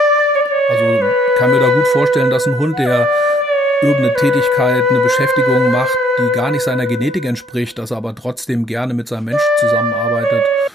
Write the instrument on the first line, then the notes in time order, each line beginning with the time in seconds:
native american-style wooden flute
Already playing: D5
0.35 C#5
0.41 D5
0.51 C#5
1.02 B4
2.74 F#5
2.87 D5
3.42 C#5
4.15 B4
5.14 C5
5.40 B4
5.69 C5
5.96 B4
9.32 D5
10.22 C#5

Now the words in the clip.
Also kann mir da gut vorstellen, dass ein Hund, der irgendeine Tätigkeit, eine Beschäftigung macht, die gar nicht seiner Genetik entspricht, dass er aber trotzdem gerne mit seinem Mensch zusammenarbeitet,